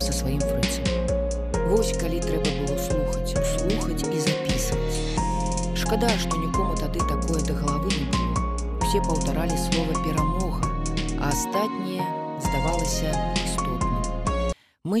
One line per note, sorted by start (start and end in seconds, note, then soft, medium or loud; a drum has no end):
0.00 0.30 A#1 loud
0.00 1.51 F3 medium
0.00 3.32 G#3 medium
0.00 1.52 A#3 medium
0.00 2.93 A#3 medium
0.00 1.52 C#4 medium
0.00 1.60 C#4 medium
0.00 1.54 G#4 medium
0.00 0.15 C#5 medium
0.00 1.60 C#5 medium
0.00 closed hi-hat medium
0.06 closed hi-hat medium
0.12 closed hi-hat medium
0.18 closed hi-hat medium
0.29 0.59 G#1 loud
0.40 0.83 C#5 medium
0.40 closed hi-hat medium
0.57 0.84 A#1 loud
0.63 snare loud
0.63 closed hi-hat medium
0.85 1.07 A#1 loud
0.85 1.04 C5 medium
0.85 snare loud
0.85 closed hi-hat medium
1.08 1.52 A#1 loud
1.08 1.51 C#5 medium
1.08 closed hi-hat medium
1.31 closed hi-hat medium
1.53 2.86 F1 loud
1.53 3.41 F3 medium
1.53 3.41 G#3 medium
1.53 3.34 C4 medium
1.53 3.42 C4 medium
1.53 3.34 F4 medium
1.53 3.82 G#4 medium
1.53 1.97 A#4 loud
1.53 3.42 C5 medium
1.53 closed hi-hat medium
1.77 closed hi-hat medium
1.82 closed hi-hat medium
1.88 closed hi-hat medium
1.94 closed hi-hat medium
1.99 closed hi-hat medium
2.22 2.65 G#4 medium
2.22 closed hi-hat medium
2.45 snare loud
2.45 closed hi-hat medium
2.67 2.86 C#5 medium
2.67 closed hi-hat medium
2.90 3.34 F1 loud
2.90 3.33 C5 medium
2.90 closed hi-hat medium
3.13 closed hi-hat medium
3.35 4.01 D#1 loud
3.35 4.70 D#3 medium
3.35 5.16 D#3 medium
3.35 4.72 A#3 medium
3.35 5.16 A#3 medium
3.35 5.16 C#4 medium
3.35 4.71 C#4 medium
3.35 5.16 F#4 medium
3.35 4.72 F#4 medium
3.35 3.78 C#5 loud
3.35 4.72 D#5 medium
3.35 closed hi-hat medium
3.58 closed hi-hat medium
3.70 snare medium
3.81 closed hi-hat medium
4.03 4.22 A#4 medium
4.03 closed hi-hat medium
4.27 4.69 C5 medium
4.27 snare loud
4.27 closed hi-hat medium
4.27 reverse cymbal medium
4.49 4.71 D#1 loud
4.49 snare loud
4.49 closed hi-hat medium
4.71 5.16 D#1 loud
4.71 5.23 D#3 medium
4.71 5.17 A#3 medium
4.71 5.17 C#4 soft
4.71 5.18 F#4 soft
4.71 5.15 A#4 medium
4.71 5.18 D#5 medium
4.71 closed hi-hat medium
4.95 open hi-hat medium
5.16 6.50 F1 loud
5.16 6.52 F3 medium
5.16 6.53 G#3 medium
5.16 10.59 G#3 medium
5.16 6.54 C4 medium
5.16 6.98 C4 medium
5.16 6.98 F4 medium
5.16 6.54 G#4 medium
5.16 7.05 C5 medium
5.16 5.60 A#5 loud
5.16 closed hi-hat medium
5.16 crash loud
5.40 closed hi-hat medium
5.46 closed hi-hat medium
5.52 closed hi-hat medium
5.57 closed hi-hat medium
5.63 closed hi-hat medium
5.86 6.28 G#5 medium
5.86 closed hi-hat medium
6.08 snare loud
6.08 closed hi-hat medium
6.31 6.50 C#6 medium
6.31 closed hi-hat medium
6.53 6.78 F1 loud
6.53 6.97 F3 medium
6.53 7.04 G#3 soft
6.53 7.00 C4 soft
6.53 6.99 G#4 soft
6.53 7.00 D#5 medium
6.53 6.97 C6 medium
6.53 closed hi-hat medium
6.77 6.98 D#1 loud
6.77 closed hi-hat medium
6.98 7.58 A#1 loud
6.98 8.79 F3 medium
6.98 10.20 A#3 medium
6.98 8.79 A#3 medium
6.98 8.87 C#4 medium
6.98 8.79 C#4 medium
6.98 8.81 G#4 medium
6.98 8.87 C#5 medium
6.98 7.42 C#6 medium
6.98 closed hi-hat medium
7.22 closed hi-hat medium
7.28 closed hi-hat medium
7.33 closed hi-hat medium
7.39 closed hi-hat medium
7.45 closed hi-hat medium
7.56 7.86 G#1 loud
7.68 8.10 C#6 medium
7.68 closed hi-hat medium
7.85 8.12 A#1 loud
7.90 snare loud
7.90 closed hi-hat medium
8.13 8.35 A#1 loud
8.13 8.32 C6 medium
8.13 snare loud
8.13 closed hi-hat medium
8.36 8.79 A#1 loud
8.36 8.79 C#6 medium
8.36 closed hi-hat medium
8.58 closed hi-hat medium
8.80 10.14 F1 loud
8.80 10.68 F3 medium
8.80 10.68 G#3 medium
8.80 10.61 C4 medium
8.80 10.69 C4 medium
8.80 10.61 F4 medium
8.80 11.09 G#4 medium
8.80 10.69 C5 medium
8.80 9.24 A#5 loud
8.80 closed hi-hat medium
9.04 closed hi-hat medium
9.10 closed hi-hat medium
9.15 closed hi-hat medium
9.21 closed hi-hat medium
9.27 closed hi-hat medium
9.49 9.92 G#5 medium
9.49 closed hi-hat medium
9.72 snare loud
9.72 closed hi-hat medium
9.95 10.13 C#6 medium
9.95 closed hi-hat medium
10.17 10.61 F1 loud
10.17 10.60 C6 loud
10.17 closed hi-hat medium
10.40 closed hi-hat medium
10.62 11.39 D#1 loud
10.62 11.97 D#3 medium
10.62 12.43 D#3 medium
10.62 11.99 A#3 medium
10.62 12.43 A#3 medium
10.62 12.43 C#4 medium
10.62 11.99 C#4 medium
10.62 12.43 F#4 medium
10.62 11.99 F#4 medium
10.62 12.51 C#5 medium
10.62 11.06 C#6 loud
10.62 closed hi-hat medium
10.86 closed hi-hat medium
10.97 snare medium
11.09 closed hi-hat medium
11.31 11.49 A#5 medium
11.31 closed hi-hat medium
11.54 11.97 C6 medium
11.98 12.50 D#3 medium
11.98 12.45 A#3 medium
11.98 12.45 C#4 soft
11.98 12.45 F#4 soft
11.98 12.45 D#5 medium
11.98 12.42 A#5 medium
12.44 13.77 F1 loud
12.44 13.80 F3 medium
12.44 13.80 G#3 medium
12.44 14.53 G#3 medium
12.44 14.25 C4 medium
12.44 13.81 C4 medium
12.44 14.25 F4 medium
12.44 13.82 G#4 medium
12.44 14.33 C5 medium
12.44 12.88 F5 loud
12.44 12.87 A#5 loud
12.44 closed hi-hat medium
12.68 closed hi-hat medium
12.73 closed hi-hat medium
12.79 closed hi-hat medium
12.85 closed hi-hat medium
12.90 13.33 D#5 medium
12.90 closed hi-hat medium
13.13 13.56 G#5 medium
13.13 closed hi-hat medium
13.36 snare loud
13.36 closed hi-hat medium
13.58 13.77 C#6 medium
13.58 closed hi-hat medium
13.81 14.05 F1 loud
13.81 14.24 F3 soft
13.81 14.32 G#3 soft
13.81 14.27 C4 soft
13.81 14.26 G#4 soft
13.81 14.27 D#5 medium
13.81 14.24 C6 medium
13.81 closed hi-hat medium
14.04 14.25 D#1 loud
14.04 closed hi-hat medium
14.25 14.53 A#1 loud
14.25 14.53 F3 medium
14.25 14.53 A#3 medium
14.25 14.53 C#4 medium
14.25 14.53 G#4 medium
14.25 14.53 C#5 loud
14.25 14.53 C#5 medium
14.25 14.53 C#6 medium
14.25 closed hi-hat medium
14.49 closed hi-hat medium